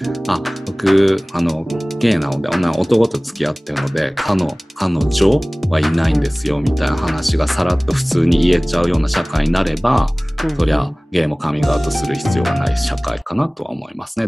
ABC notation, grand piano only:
X:1
M:4/4
L:1/8
Q:1/4=145
K:Dphr
V:1 name="Grand piano"
[C,B,EG]8 | [D,A,FA]8- | [D,A,FA]8 | [D,B,FG]8 |
[C,B,EG]8 | [D,A,FA]8- | [D,A,FA]8 | [D,B,FG]8 |]